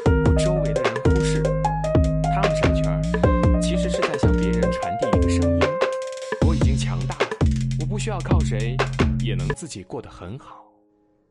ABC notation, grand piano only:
X:1
M:4/4
L:1/16
Q:1/4=151
K:Bbmix
V:1 name="Grand piano"
B3 e2 d2 c3 B4 c2 | a2 e4 f2 e2 e6 | c3 e2 d2 c3 B4 c2 | f2 c4 d2 c2 c6 |
z16 | z16 |]